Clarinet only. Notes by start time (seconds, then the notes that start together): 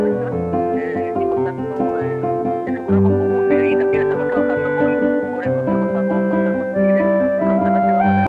Already playing: B4
0.32 A4
1.15 G4
1.57 A4
2.87 G4
4.14 B4
5.43 C5
6.73 D5
7.38 E5
7.58 F5
8.01 G5